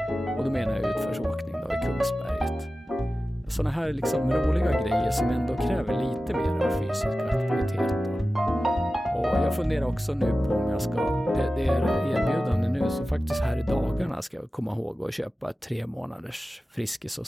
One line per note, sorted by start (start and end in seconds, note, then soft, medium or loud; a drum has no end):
0.00 0.27 E5 medium
0.08 0.52 F#1 medium
0.08 0.51 A3 medium
0.08 0.52 C#4 soft
0.08 0.52 E4 soft
0.08 0.52 G#4 medium
0.27 0.32 F#5 medium
0.37 0.54 D#5 medium
0.55 0.65 F#2 medium
0.55 0.65 E5 medium
0.65 1.21 B1 medium
0.65 0.85 C#5 medium
0.84 1.11 D#5 loud
0.95 1.24 A3 soft
0.95 1.24 C#4 soft
0.95 1.25 D#4 soft
0.95 1.25 G#4 medium
1.24 1.68 E2 medium
1.24 1.51 C#5 medium
1.54 1.59 D#5 medium
1.70 1.81 D#2 medium
1.70 1.98 E5 loud
1.81 2.26 B1 medium
1.81 1.98 B3 medium
1.81 1.98 C#4 soft
1.81 1.99 F#4 soft
1.81 1.99 G#4 medium
2.00 2.27 C#5 loud
2.29 2.39 D2 medium
2.29 2.40 D#5 medium
2.40 2.84 D#2 medium
2.40 2.56 A#3 medium
2.40 2.57 C#4 soft
2.40 2.57 F4 soft
2.40 2.57 G4 medium
2.40 3.24 G5 medium
2.87 2.98 D2 medium
2.87 2.98 A#3 medium
2.87 2.98 C#4 medium
2.87 2.99 F4 medium
2.87 2.99 G4 medium
2.99 3.42 A#1 medium
3.46 3.56 A1 medium
3.56 3.73 G#1 medium
3.74 muted upright bass stroke soft
3.85 4.13 A#1 medium
4.02 4.40 A#3 medium
4.02 4.41 C4 medium
4.02 4.14 D#4 medium
4.02 4.14 G4 medium
4.02 4.08 A#4 medium
4.13 4.42 C2 medium
4.13 4.69 D#4 medium
4.13 4.32 G4 soft
4.13 4.18 C5 medium
4.31 4.70 G4 medium
4.31 4.70 C5 medium
4.31 4.73 D#5 loud
4.44 4.71 C#2 medium
4.60 4.71 A3 medium
4.60 4.71 C4 medium
4.60 4.71 E4 soft
4.60 4.71 F4 medium
4.72 5.00 D2 medium
4.72 4.91 A4 medium
4.72 4.92 C5 medium
4.72 4.77 E5 medium
4.91 5.29 A4 medium
4.91 5.29 C5 medium
4.91 5.73 F5 loud
5.00 5.28 C2 medium
5.17 5.56 A#3 medium
5.17 5.56 B3 medium
5.17 5.56 D#4 medium
5.17 5.56 F4 medium
5.29 5.57 C#2 medium
5.58 5.86 A#1 medium
5.58 5.75 A#3 medium
5.58 5.75 B3 medium
5.58 5.75 D#4 medium
5.58 5.75 G#4 medium
5.87 6.04 C2 medium
5.87 6.31 A#3 medium
5.87 6.31 C4 medium
5.87 6.31 D#4 medium
5.87 6.32 G4 medium
6.05 muted upright bass stroke soft
6.16 6.26 D#2 medium
6.26 6.35 C2 medium
6.34 6.44 A#1 medium
6.34 6.63 D#4 medium
6.34 6.64 G4 medium
6.34 6.64 A#4 medium
6.45 6.73 F2 medium
6.61 6.74 A#3 medium
6.61 6.73 C4 medium
6.61 6.74 D#4 medium
6.61 6.89 C5 loud
6.65 7.01 G4 medium
6.65 6.74 A#4 medium
6.74 7.02 G2 medium
6.89 7.02 D#5 loud
7.01 7.31 A2 medium
7.01 7.19 E5 medium
7.05 7.31 G4 medium
7.05 7.32 C#5 medium
7.18 7.31 D#5 medium
7.29 7.60 B2 medium
7.29 8.02 E5 medium
7.33 7.49 G4 medium
7.33 8.04 C#5 medium
7.50 7.60 B3 medium
7.50 7.60 C#4 medium
7.50 7.60 E4 medium
7.50 7.60 G4 medium
7.61 7.89 G2 medium
7.78 8.16 B3 medium
7.78 8.16 C#4 medium
7.78 8.17 E4 medium
7.78 8.17 G4 medium
7.91 8.18 F#2 medium
8.19 8.47 G#2 medium
8.35 8.65 D#5 medium
8.35 8.65 F5 medium
8.35 8.66 C6 medium
8.46 8.76 D#2 medium
8.46 8.63 A3 soft
8.46 8.63 B3 medium
8.46 8.64 D4 soft
8.46 8.64 E4 medium
8.65 8.91 A#3 medium
8.65 8.91 C4 medium
8.65 8.91 D#4 soft
8.65 8.92 F4 medium
8.65 9.20 D#5 medium
8.65 9.04 F5 medium
8.65 8.95 A#5 loud
8.77 8.93 F2 medium
8.94 9.06 G#5 medium
8.94 muted upright bass stroke soft
9.05 9.34 C#2 medium
9.05 9.24 F5 medium
9.24 10.36 F#4 medium
9.24 9.89 A#4 medium
9.24 10.35 D#5 loud
9.33 9.63 D#2 medium
9.33 9.50 F#3 medium
9.33 9.50 A#3 medium
9.33 9.50 C#4 medium
9.33 9.51 F4 medium
9.64 9.92 A#1 medium
9.93 10.21 G#1 medium
10.21 10.49 C2 medium
10.21 10.50 F#3 medium
10.21 10.51 A3 medium
10.21 10.50 C4 medium
10.21 10.50 D#4 medium
10.50 10.78 C#2 medium
10.50 10.93 F3 medium
10.50 10.94 G#3 medium
10.50 10.94 C4 medium
10.50 10.94 D#4 medium
10.79 11.07 A#1 medium
10.98 11.27 D#4 medium
10.98 11.37 F4 medium
10.98 11.24 A#4 medium
11.07 11.24 C2 medium
11.25 11.36 F3 medium
11.25 11.37 G#3 medium
11.25 11.37 C4 medium
11.25 11.37 D#4 medium
11.25 muted upright bass stroke soft
11.35 11.64 C#2 medium
11.39 11.65 D#4 medium
11.39 11.65 F4 medium
11.39 11.68 C5 medium
11.64 11.93 D#2 medium
11.64 12.21 F4 medium
11.69 11.86 G4 medium
11.69 11.74 C#5 medium
11.82 11.93 F3 medium
11.82 11.93 G3 medium
11.82 11.94 A#3 medium
11.82 11.94 C#4 medium
11.87 12.23 G4 medium
11.87 12.23 A#4 medium
11.87 12.15 D#5 loud
11.94 12.22 G2 medium
12.12 12.50 D#3 medium
12.12 12.50 F#3 medium
12.12 12.50 A3 medium
12.12 12.51 D#4 medium
12.12 12.24 E5 loud
12.22 12.51 B2 medium
12.27 12.79 F#4 medium
12.27 12.79 A4 medium
12.27 12.69 D#5 medium
12.52 12.80 F#2 medium
12.80 12.91 E2 medium
12.80 12.97 F#3 medium
12.80 12.97 G#3 medium
12.80 12.97 B3 medium
12.80 12.98 C#4 medium
12.90 13.00 C#2 medium
13.00 13.08 B1 medium
13.09 13.38 D#2 medium
13.30 13.40 D5 medium
13.38 13.67 C#2 medium
13.43 13.84 E5 medium
13.67 13.96 G#1 medium
13.67 13.97 F#3 medium
13.67 13.97 G#3 medium
13.67 13.97 B3 soft
13.67 13.97 D#4 medium
13.97 14.06 B1 medium
14.06 14.09 A1 soft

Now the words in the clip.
Och då menar jag utförsåkning då i Kungsberget. Sådana här liksom roliga grejer som ändå kräver lite mera fysisk aktivitet då. Och jag funderar också nu på om jag ska, det, det, är erbjudande nu, så faktiskt här i dagarna ska jag komma ihåg att köpa ett tre månaders Friskis och